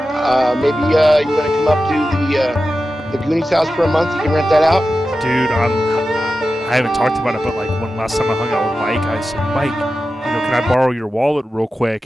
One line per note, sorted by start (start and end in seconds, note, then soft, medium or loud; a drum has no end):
0.00 2.42 D2 medium
0.00 0.58 A2 medium
0.00 1.19 D3 medium
0.00 0.12 C#4 medium
0.12 0.42 D4 medium
0.40 0.65 D#4 medium
0.40 tabla te medium
0.50 tabla te soft
0.59 3.03 A2 medium
0.59 tabla ke medium
0.64 1.06 F4 medium
0.73 tabla te soft
0.83 tabla na medium
0.83 tabla ge medium
1.19 1.82 D3 medium
1.26 1.72 A4 medium
1.26 tabla te medium
1.37 tabla te medium
1.48 tabla ke soft
1.58 tabla te medium
1.68 1.93 G4 medium
1.68 tabla na medium
1.68 tabla ge medium
1.82 3.64 D3 medium
1.90 2.15 F4 medium
1.90 tabla te medium
2.12 2.36 D4 medium
2.12 tabla na medium
2.12 tabla ge medium
2.35 2.56 D#4 medium
2.42 4.88 D2 medium
2.56 2.68 D#4 medium
2.56 tabla na medium
2.56 tabla ge medium
2.68 3.17 D4 medium
2.99 tabla te medium
3.04 5.48 A2 medium
3.10 tabla te medium
3.20 tabla ke medium
3.31 tabla te soft
3.42 tabla na medium
3.64 4.26 D3 medium
3.64 3.70 D#4 medium
3.69 3.75 F4 medium
3.74 3.86 D#4 medium
3.85 4.22 F4 medium
3.85 tabla na medium
3.85 tabla ge medium
4.21 4.29 A4 medium
4.26 6.10 D3 soft
4.26 4.73 G4 medium
4.26 tabla tin medium
4.26 tabla ge medium
4.70 5.06 A4 medium
4.70 tabla na medium
4.70 tabla ge medium
4.89 7.29 D2 medium
4.89 tabla ge soft
5.06 5.14 C5 medium
5.13 5.58 A#4 medium
5.13 tabla na medium
5.49 7.90 A2 soft
5.56 6.00 A4 medium
5.56 tabla tin medium
5.56 tabla ge medium
5.98 6.11 A4 loud
5.98 tabla na medium
6.10 6.69 D3 soft
6.10 6.44 A#4 loud
6.41 6.84 A4 medium
6.41 tabla tin medium
6.69 8.52 D3 medium
6.85 7.24 G4 medium
6.85 tabla te medium
7.06 tabla te medium
7.26 10.74 D2 soft
7.26 7.36 G4 medium
7.26 tabla te medium
7.38 7.97 A4 medium
7.38 tabla te medium
7.49 tabla ke medium
7.59 tabla te medium
7.69 tabla na medium
7.69 tabla ge medium
7.91 9.39 A2 medium
8.11 8.54 A4 medium
8.11 tabla na medium
8.52 9.12 D3 medium
8.52 8.74 G4 medium
8.52 tabla na medium
8.75 8.98 F4 medium
8.96 9.17 D4 medium
8.96 tabla na medium
8.96 tabla ge medium
9.12 9.99 D3 soft
9.16 9.38 D#4 medium
9.37 10.74 A2 medium
9.37 10.01 D4 medium
9.37 tabla na medium
9.37 tabla ge medium
9.81 tabla na medium
9.99 10.60 D3 medium
10.23 10.66 D#4 medium
10.23 tabla na medium
10.60 10.74 D3 medium
10.65 10.74 F4 medium
10.65 tabla na medium
10.65 tabla ge medium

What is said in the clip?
Uh, maybe uh, you're going to come up to the uh, the Goonies house for a month. You can rent that out. Dude, I'm, I, I haven't talked about it, but like when last time I hung out with Mike, I said, Mike, you know, can I borrow your wallet real quick?